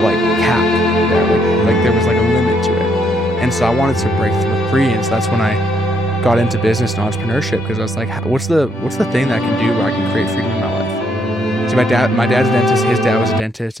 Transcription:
Already playing: cello F2, viola A3, violin F4 A4
1.15 violin G4
1.41 violin B4
1.68 violin A4
2.51 violin B4
2.80 viola G3
3.37 viola F3, violin A4
3.95 cello G2, viola E3, violin G4 C5
6.34 violin B4
8.71 cello B2, viola G3, violin D4 D5
9.31 viola F3
9.88 cello G2, viola G3, violin E5
10.43 violin E4 D5
11.00 cello A2, viola A3, violin F4 C5
11.57 viola C4
12.11 viola B3, violin G4 C5
12.68 viola A3
13.20 cello G2, viola B3, violin E4 E5

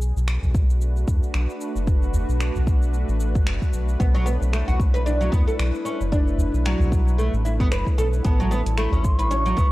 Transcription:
Already playing: analog synth bass B1, synth drone A3 D4 F#4 B4
0.02 shaker
0.16 analog synth bass B1, shaker
0.28 finger snap, shaker
0.43 analog synth bass B1, udu, shaker
0.55 kick, shaker
0.70 shaker
0.81 shaker
0.97 shaker
1.08 analog synth bass E2, kick, shaker
1.23 shaker
1.34 analog synth bass B1, finger snap, shaker
1.50 shaker
1.61 shaker
1.75 analog synth bass F#1, shaker
1.87 kick, shaker
2.03 shaker
2.14 udu, shaker
2.29 analog synth bass B1, shaker
2.40 finger snap, shaker
2.55 analog synth bass B1, udu, shaker
2.67 kick, shaker
2.82 shaker
2.94 shaker
3.08 analog synth bass A1, shaker
3.20 shaker
3.35 kick, shaker
3.47 analog synth bass F#1, finger snap, shaker
3.62 kick, shaker
3.73 analog synth bass B1, shaker
3.89 shaker
4.00 analog synth bass B1, oud B3, synth drone E4, kick, shaker
4.15 oud F#3, shaker
4.26 oud B3, shaker
4.41 analog synth bass B1, shaker
4.53 oud A3, finger snap, shaker
4.68 analog synth bass B1, oud F#4, udu, shaker
4.80 kick, shaker
4.94 oud B4, shaker
5.06 oud D4, shaker
5.21 oud F#3, shaker
5.32 analog synth bass E2, oud B3, kick, shaker
5.47 oud A4, shaker
5.59 analog synth bass B1, finger snap, shaker
5.75 shaker
5.85 oud C#4, shaker
6.00 analog synth bass F#1, shaker
6.12 oud D4, kick, shaker
6.28 shaker
6.38 udu, shaker
6.54 analog synth bass B1, shaker
6.65 oud F#3, finger snap, shaker
6.79 analog synth bass B1, udu, shaker
6.92 kick, shaker
7.08 shaker
7.18 oud A3, shaker
7.33 analog synth bass A1, shaker
7.45 oud E4, shaker
7.60 oud B3, kick, shaker
7.71 analog synth bass F#1, oud B4, finger snap, shaker
7.87 kick, shaker
7.98 analog synth bass B1, oud A4, shaker
8.13 shaker
8.25 analog synth bass A1, synth drone A3 F#4 C#5, oud B3, bansuri A5, kick, closed hi-hat, shaker
8.40 oud F#3, shaker
8.51 oud B3, shaker
8.66 analog synth bass A1, closed hi-hat, shaker
8.78 oud A3, bansuri B5, finger snap, closed hi-hat, shaker
8.92 analog synth bass A1, oud C#4, udu, shaker
9.04 bansuri C6, kick, shaker
9.19 oud B4, bansuri C#6, closed hi-hat, shaker
9.31 oud C#4, closed hi-hat, shaker
9.46 oud F#3, shaker
9.57 analog synth bass C#2, oud B3, kick, shaker

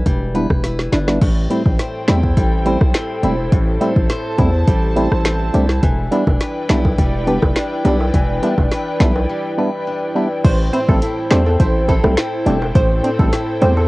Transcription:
Already playing: steel-string acoustic guitar E3 D4 E4 B4
0.06 808-style bass E1, steel-string acoustic guitar G3, kick, closed hi-hat
0.34 synth stab G3 B3 D4 E4, steel-string acoustic guitar B4, closed hi-hat
0.50 808-style bass E1, kick, cross-stick
0.64 steel-string acoustic guitar E4, snare, closed hi-hat
0.79 snare
0.92 808-style bass G1, synth stab D4 E4, steel-string acoustic guitar D4, snare, closed hi-hat
1.07 synth stab G3 B3 D4 E4, snare
1.21 808-style bass A1, steel-string acoustic guitar A2, analog synth pad E4 A4 C5 G5, kick, closed hi-hat, crash
1.50 synth stab G3 A3 C4 E4, steel-string acoustic guitar C4, closed hi-hat
1.66 808-style bass A1, kick
1.79 steel-string acoustic guitar C5, snare, closed hi-hat
2.08 808-style bass E2, synth stab G3 A3 C4 E4, steel-string acoustic guitar E4, finger snap, snare, closed hi-hat
2.23 kick
2.37 808-style bass A1, steel-string acoustic guitar G3, kick, closed hi-hat
2.65 synth stab G3 A3 C4 E4, steel-string acoustic guitar C5, closed hi-hat
2.81 808-style bass B1, kick, cross-stick
2.94 steel-string acoustic guitar C4, finger snap, snare, closed hi-hat
3.23 808-style bass E1, synth stab G3 A3 C4 E4, steel-string acoustic guitar E4, closed hi-hat
3.52 808-style bass A1, steel-string acoustic guitar A2, analog synth pad A5, kick, closed hi-hat
3.81 synth stab G3 A3 C4 E4, steel-string acoustic guitar C4, closed hi-hat
3.96 808-style bass A1, kick
4.10 steel-string acoustic guitar C5, snare, closed hi-hat
4.38 808-style bass E2, synth stab G3 A3 C4 E4, steel-string acoustic guitar E4, kick, closed hi-hat
4.68 808-style bass A1, steel-string acoustic guitar G3, kick, closed hi-hat
4.96 synth stab G3 A3 C4 E4, steel-string acoustic guitar C5, closed hi-hat
5.12 808-style bass A1, cross-stick
5.25 steel-string acoustic guitar C4, finger snap, snare, closed hi-hat
5.54 808-style bass C2, synth stab G3 A3 C4 D4, steel-string acoustic guitar E4, closed hi-hat
5.69 snare
5.83 808-style bass E1, steel-string acoustic guitar E3, analog synth pad E4 B4 D5 G5, kick, closed hi-hat
6.11 synth stab G3 B3 D4 E4, steel-string acoustic guitar D4, closed hi-hat, high bongo
6.27 808-style bass E1, kick, high bongo
6.40 steel-string acoustic guitar B4, snare, closed hi-hat
6.69 808-style bass B1, synth stab G3 B3 D4 E4, steel-string acoustic guitar E4, finger snap, snare, closed hi-hat
6.85 kick, high bongo
6.98 808-style bass E1, steel-string acoustic guitar G3, kick, closed hi-hat
7.27 synth stab G3 B3 D4 G4, steel-string acoustic guitar B4, closed hi-hat
7.42 808-style bass F1, kick, cross-stick, high bongo
7.56 steel-string acoustic guitar D4, finger snap, snare, closed hi-hat
7.84 808-style bass B1, synth stab G3 B3 D4 G4, steel-string acoustic guitar E4, closed hi-hat, low bongo
8.00 high bongo
8.14 808-style bass E1, steel-string acoustic guitar E3, kick, closed hi-hat
8.42 synth stab G3 B3 D4 E4, steel-string acoustic guitar D4, closed hi-hat, high bongo
8.58 808-style bass E1, kick, high bongo
8.71 steel-string acoustic guitar B4, snare, closed hi-hat
9.00 808-style bass B1, synth stab G3 B3 D4 E4, steel-string acoustic guitar E4, finger snap, kick, snare, closed hi-hat, low bongo
9.16 high bongo
9.29 steel-string acoustic guitar G3
9.57 synth stab G3 B3 D4 E4, steel-string acoustic guitar B4
9.87 steel-string acoustic guitar D4
10.15 synth stab G3 B3 D4 E4, steel-string acoustic guitar E4
10.44 808-style bass A1, steel-string acoustic guitar A2, analog synth pad E4 A4 C5 G5, synth pluck C5, kick, closed hi-hat, crash
10.73 synth stab C4 E4, steel-string acoustic guitar C4, synth pluck C5, closed hi-hat
10.88 808-style bass A1, synth stab G3 A3 C4 E4, synth pluck A4, kick, high bongo
11.02 steel-string acoustic guitar E4, closed hi-hat
11.31 808-style bass E2, synth stab G3 A3 C4 D4, steel-string acoustic guitar C4, synth pluck C5, finger snap, snare, closed hi-hat, low bongo
11.46 synth pluck A4, high bongo
11.60 808-style bass A1, steel-string acoustic guitar E4, synth pluck C5, kick, closed hi-hat
11.88 synth stab C4 E4, steel-string acoustic guitar C4, synth pluck A4, kick, closed hi-hat, high bongo
12.03 808-style bass B1, synth stab G3 A3 C4 E4, cross-stick, high bongo
12.17 steel-string acoustic guitar E4, finger snap, snare, closed hi-hat
12.46 808-style bass E1, synth stab G3 A3 C4 D4, steel-string acoustic guitar C4, closed hi-hat, low bongo
12.62 high bongo
12.75 808-style bass A1, steel-string acoustic guitar A2, synth pluck C5, kick, closed hi-hat
13.04 synth stab C4 D4, steel-string acoustic guitar C4, synth pluck C5, closed hi-hat
13.19 808-style bass A1, synth stab G3 A3 C4 E4, synth pluck A4, kick, high bongo
13.33 steel-string acoustic guitar E4, snare, closed hi-hat
13.62 808-style bass E2, synth stab G3 A3 C4 G4, steel-string acoustic guitar C4, synth pluck C5, closed hi-hat, low bongo
13.77 synth pluck A4, high bongo

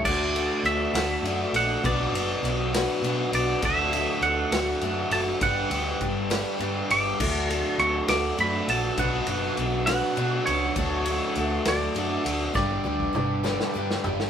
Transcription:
0.04 picked electric bass D2, steel-string acoustic guitar D3 A3 D4 F#4 A4, tonewheel organ A4 D5 F#5 D6, clean electric guitar D5, kick, crash
0.35 overdriven electric guitar A3, steel-string acoustic guitar D4 F#4 A4, ride
0.64 picked electric bass D2, steel-string acoustic guitar A3 D4 F#4 A4, clean electric guitar E5, ride
0.94 picked electric bass D2, steel-string acoustic guitar D3 A3 D4 F#4 A4, snare, ride
1.23 picked electric bass F#2, overdriven electric guitar D3, steel-string acoustic guitar A3 D4, ride
1.27 steel-string acoustic guitar F#4 A4
1.53 picked electric bass A#1, steel-string acoustic guitar F#4 A4, clean electric guitar F#5, ride
1.57 overdriven electric guitar A3, steel-string acoustic guitar D4
1.83 picked electric bass B1, steel-string acoustic guitar B2 F#3 B3 D4 F#4 B4, tonewheel organ B4 F#5, clean electric guitar D5, kick, ride
2.12 picked electric bass F#1, steel-string acoustic guitar D4 F#4 B4, ride
2.17 steel-string acoustic guitar B3
2.43 picked electric bass B1, steel-string acoustic guitar B3 D4 F#4 B4, ride
2.74 steel-string acoustic guitar B2 F#3 B3 D4 F#4 B4, snare, ride
3.02 picked electric bass B2, overdriven electric guitar F#3, steel-string acoustic guitar B3 D4, ride
3.06 steel-string acoustic guitar F#4 B4
3.32 picked electric bass B1, steel-string acoustic guitar D4 F#4 B4, clean electric guitar D5, ride
3.37 steel-string acoustic guitar B3
3.62 picked electric bass D2, steel-string acoustic guitar D3 A3 D4 F#4 A4, overdriven electric guitar F#3, tonewheel organ A4, clean electric guitar E5, kick, ride
3.93 overdriven electric guitar A3, steel-string acoustic guitar D4 F#4 A4, ride
4.22 picked electric bass D2, steel-string acoustic guitar A3 D4 F#4 A4, clean electric guitar F#5, ride
4.51 picked electric bass D2, steel-string acoustic guitar D3 A3 D4 F#4 A4, overdriven electric guitar F#3, snare, ride
4.81 picked electric bass F#2, overdriven electric guitar F#3, steel-string acoustic guitar A3 D4 F#4 A4, ride
5.11 picked electric bass F#1, overdriven electric guitar A3, steel-string acoustic guitar D4 F#4 A4, clean electric guitar A5, ride
5.41 picked electric bass G1, steel-string acoustic guitar G2 D3 G3 D4 G4 B4, overdriven electric guitar B3, tonewheel organ G4 B4, clean electric guitar F#5, kick, ride
5.70 picked electric bass D2, steel-string acoustic guitar G3 D4 G4 B4, overdriven electric guitar B3, ride
6.01 picked electric bass G1, steel-string acoustic guitar G3 D4 G4 B4, kick, ride
6.30 steel-string acoustic guitar G2 D3 G3 D4 G4 B4, overdriven electric guitar B3, snare, ride
6.59 picked electric bass G2, steel-string acoustic guitar G3 D4 G4 B4, overdriven electric guitar B3, ride
6.90 picked electric bass G1, steel-string acoustic guitar G3 G4 B4, overdriven electric guitar B3 D4, clean electric guitar D6, ride
7.20 picked electric bass D2, steel-string acoustic guitar D3 A3 D4 F#4 A4, overdriven electric guitar F#3, tonewheel organ A4 D5 F#5, kick, crash
7.48 steel-string acoustic guitar D4 F#4 A4, clean electric guitar C#6, ride
7.53 overdriven electric guitar A3
7.78 picked electric bass D2, steel-string acoustic guitar A3 D4 F#4, clean electric guitar C#6, ride
7.82 steel-string acoustic guitar A4
8.08 picked electric bass D2, steel-string acoustic guitar D3 A3 D4 F#4 A4, overdriven electric guitar F#3, clean electric guitar D6, snare, ride
8.37 picked electric bass F#2, overdriven electric guitar F#3, steel-string acoustic guitar A3 D4 F#4 A4, clean electric guitar B5, ride
8.68 picked electric bass A#1, overdriven electric guitar A3, steel-string acoustic guitar D4 F#4 A4, clean electric guitar A5, ride
8.97 picked electric bass B1, steel-string acoustic guitar B2 F#3 B3 D4 F#4 B4, tonewheel organ D4 B4, clean electric guitar F#5, kick, ride
9.27 picked electric bass F#1, steel-string acoustic guitar B3 D4 F#4 B4, ride
9.57 picked electric bass B1, steel-string acoustic guitar B3 D4 F#4 B4, ride
9.86 steel-string acoustic guitar B2 F#3 B3 D4 F#4 B4, clean electric guitar F#5, snare, ride
10.16 picked electric bass B2, overdriven electric guitar F#3, steel-string acoustic guitar B3 D4 F#4 B4, ride
10.46 picked electric bass C#2, steel-string acoustic guitar B3 D4 F#4 B4, clean electric guitar C#5, ride
10.76 picked electric bass D2, steel-string acoustic guitar D3 A3 D4 F#4 A4, overdriven electric guitar F#3, tonewheel organ A4, kick, ride
11.06 overdriven electric guitar A3, steel-string acoustic guitar D4 F#4 A4, ride
11.35 picked electric bass D2, steel-string acoustic guitar A3 D4 F#4 A4, ride
11.65 picked electric bass D2, steel-string acoustic guitar D3 A3 D4 F#4 A4, overdriven electric guitar F#3, clean electric guitar D5, snare, ride
11.95 picked electric bass F#2, overdriven electric guitar F#3, steel-string acoustic guitar A3 D4 F#4 A4, ride
12.24 picked electric bass D2, overdriven electric guitar A3, steel-string acoustic guitar D4 F#4 A4, ride
12.54 picked electric bass G1, steel-string acoustic guitar G2 D3 G3 D4 G4 B4, overdriven electric guitar B3, tonewheel organ B4 G5 D6, clean electric guitar D5, kick, snare
12.71 high tom
12.84 picked electric bass D2, steel-string acoustic guitar G3 D4 G4 B4, overdriven electric guitar B3
13.00 kick
13.13 picked electric bass G1, steel-string acoustic guitar G3 D4 G4 B4, mid tom
13.44 steel-string acoustic guitar G2 D3 G3 D4 G4 B4, overdriven electric guitar B3, snare
13.60 snare
13.74 picked electric bass G2, steel-string acoustic guitar G3 D4 G4 B4, overdriven electric guitar B3
13.91 snare
14.04 picked electric bass G1, steel-string acoustic guitar G3 D4 G4 B4, overdriven electric guitar B3, floor tom
14.20 snare

